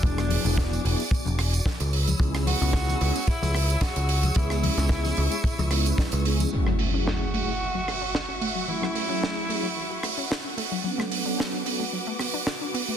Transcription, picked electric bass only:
X:1
M:4/4
L:1/16
Q:1/4=111
K:F#m
V:1 name="Picked electric bass" clef=bass
E,,,2 z E,,,2 z E,,, z2 E,,,2 z2 C,,2 z | C,,2 z C,,2 z C,, z2 C,,2 z2 C,,2 z | C,,2 z C,,2 z C,, z2 C,,2 z2 C,,2 z | z16 |
z16 | z16 |]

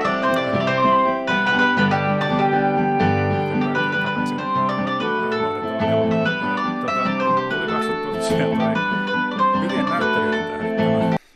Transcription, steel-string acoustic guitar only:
X:1
M:4/4
L:1/16
Q:"Swing" 1/4=193
K:G
V:1 name="Steel-string acoustic guitar"
[G,CEG]3 [CEG]3 [C,G,CEG]4 [G,CEG]3 [CEG]3 | [G,B,DG]3 [G,B,DG]3 [G,,D,G,B,DG]4 [G,B,DG]3 [G,B,DG]3 | [G,B,DG]3 [G,B,DG]3 [G,,D,G,B,DG]4 [G,B,DG]3 [G,B,DG]3 | [G,B,DG]2 [G,B,DG]3 [G,B,DG]3 [G,CDG]2 [C,G,CDG]3 [C,G,CDG]3 |
[A,DFA]2 [A,DFA]3 [DFA]3 [A,CEA]2 [A,,E,A,CEA]3 [A,,E,A,CEA]3 | [G,B,DG]2 [G,B,DG]3 [G,B,DG]3 [G,CDG]2 [C,G,CDG]3 [C,G,CDG]3 | [A,DFA]2 [A,DFA]3 [DFA]3 [A,CEA]2 [A,,E,A,CEA]3 [A,,E,A,CEA]3 | [G,B,DB]2 [G,B,DB]3 [G,B,DB]3 [G,CDc]2 [C,G,CDc]3 [C,G,CDc]3 |
[A,DFA]2 [A,DFA]3 [DFA]3 [A,CEA]2 [A,,E,A,CEA]3 [A,,E,A,CEA]3 |]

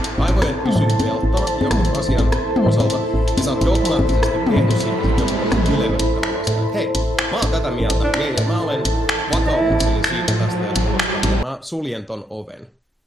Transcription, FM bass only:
X:1
M:4/4
L:1/16
Q:"Swing 16ths" 1/4=126
K:Am
V:1 name="FM bass" clef=bass
z A,,, A,,,2 z2 A,,2 z2 A,,,2 z2 A,,,2 | z A,,, A,,,2 z2 A,,2 z2 A,,,2 z2 A,,,2 | z A,,, A,,,2 z2 A,,2 z2 A,,,2 z2 A,,,2 | z A,,, A,,,2 z2 A,,2 z2 A,,,2 z2 A,,,2 |
z A,,, A,,,2 z2 A,,2 z2 A,,,2 z2 A,,,2 | z A,,, A,,,2 z2 A,,2 z2 A,,,2 z2 A,,,2 |]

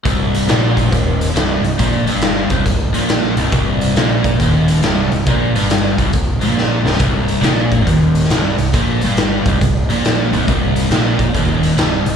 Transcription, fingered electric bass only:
X:1
M:4/4
L:1/8
Q:"Swing" 1/4=138
K:Cm
V:1 name="Fingered electric bass" clef=bass
C,,,2 B,,,2 E,,,2 C,,, C,,, | B,,, G,,,2 C,,, C,,, B,,,2 C,,, | C,,,2 B,,,2 E,,,2 C,,, C,,, | B,,, G,,,2 C,,, C,,, B,,,2 C,,, |
C,,,2 B,,,2 E,,,2 C,,, C,,, | B,,, G,,,2 C,,, C,,, B,,,2 C,,, | C,,,2 B,,,2 E,,,2 C,,, C,,, |]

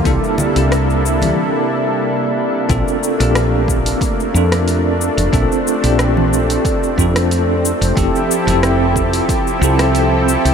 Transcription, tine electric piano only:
X:1
M:4/4
L:1/16
Q:"Swing 16ths" 1/4=91
K:Bblyd
V:1 name="Tine electric piano"
[B,DEA]3 [B,DEG]4- [B,DEG] z8 | [CDFA]3 [CDFG]6- [CDFG] [CDFA]6 | [CDFA]3 [CDFG]6- [CDFG] [CDFA]6 | [CEGA]3 [CEGA]6- [CEGA] [CEGA]6 |]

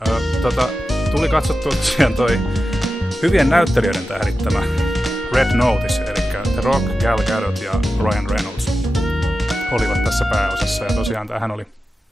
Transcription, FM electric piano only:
X:1
M:4/4
L:1/8
Q:"Swing 16ths" 1/4=108
K:Ebdor
V:1 name="FM electric piano"
[G,DEFB]3 [A,CEGB]4- [A,CEGB] | [A,DEGB]4 [A,B,DF=AB]4 | [G,DEFB]3 [A,CEGB]4- [A,CEGB] | [A,DEGB]4 [A,B,DFB]4 |
[G,DEFB]3 [A,CEGB]4- [A,CEGB] |]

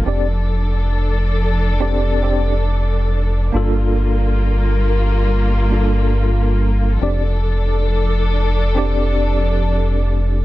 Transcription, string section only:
X:1
M:4/4
L:1/8
Q:"Swing 16ths" 1/4=69
K:Fmix
V:1 name="String section"
[F,DA]8 | [G,B,F]8 | [F,DA]8 |]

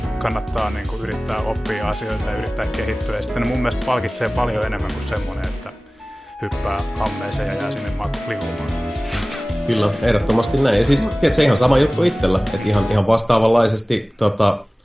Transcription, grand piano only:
X:1
M:4/4
L:1/8
Q:"Swing 16ths" 1/4=111
K:E
V:1 name="Grand piano"
[A,CDF]4 [G,B,CF]4 | [A,CDF]4 [G,^A,CEG]4 | [A,CDF]4 z4 | [B,CEG]6- [B,CEG] [B,=D=FG]- |
[B,=D=FG]6- [B,DFG] [B,DFG] | [=CEF^AB]6- [CEFAB] [DFGB] |]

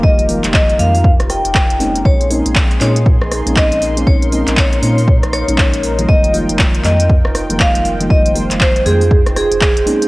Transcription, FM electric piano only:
X:1
M:4/4
L:1/16
Q:"Swing 16ths" 1/4=119
K:Bbdor
V:1 name="FM electric piano" clef=bass
[E,F,G,A,B,]2 [E,F,G,A,B,]4 [E,F,G,A,B,] z6 z [A,B,CDE]2- | [A,B,CDE]2 [A,B,CDE]4 [A,B,CDE] z4 [A,B,CDE]4 [A,B,CDE]- | [A,B,CDE]2 [A,B,CDE]4 [A,B,CDE] z4 [A,B,DE]4 [E,F,G,A,B,]- | [E,F,G,A,B,]2 [E,F,G,A,B,]4 [E,F,G,A,B,] z4 [E,F,G,A,B,]4 [E,F,G,A,B,]- |
[E,F,G,A,B,]2 [E,F,G,A,B,]4 [E,F,G,A,B,] z6 z [A,B,CDE]2 |]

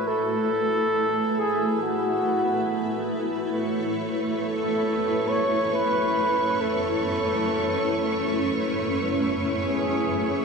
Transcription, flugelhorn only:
X:1
M:4/4
L:1/8
Q:1/4=69
K:A
V:1 name="Flugelhorn"
A3 G F3 z | z2 A2 c B2 A- | A4- A z G2 |]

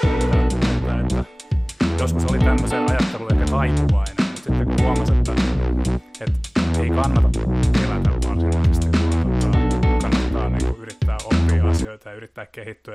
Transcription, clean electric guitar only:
X:1
M:4/4
L:1/8
Q:"Swing 16ths" 1/4=101
K:Bm
V:1 name="Clean electric guitar"
[B,DFA] [B,DFA] z6 | [B,DFA] [B,DFA] z6 | [B,DFA] z6 z | z8 |
[B,DFA] [B,DFA] z6 |]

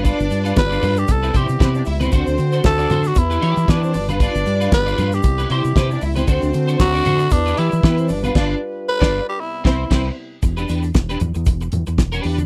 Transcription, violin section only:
X:1
M:4/4
L:1/16
Q:"Swing 16ths" 1/4=116
K:Em
V:1 name="Violin section"
[Dd]6 z6 [Cc] [Dd] [Ee] [Cc] | [Cc]6 z6 [B,B] [Cc] [Dd] [B,B] | [Dd]6 z6 [Cc] [Dd] [Ee] [Cc] | [Cc]6 z6 [B,B] [Cc] [Dd] [B,B] |
[Dd]2 z3 [Dd]2 z3 [Cc]2 [Cc]2 z2 | z16 |]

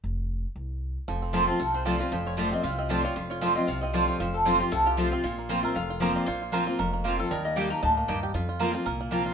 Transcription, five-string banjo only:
X:1
M:4/4
L:1/8
Q:"Swing" 1/4=231
K:Fmix
V:1 name="Five-string banjo"
z8 | F, C F C F C F F | F, C F C F C F F | F F F C F C F F |
F2 F F F F F C | F B, F B F F B B, | F F B B, B B, F F | G, B, G B, E B, E G |
F F B B, B B, F F |]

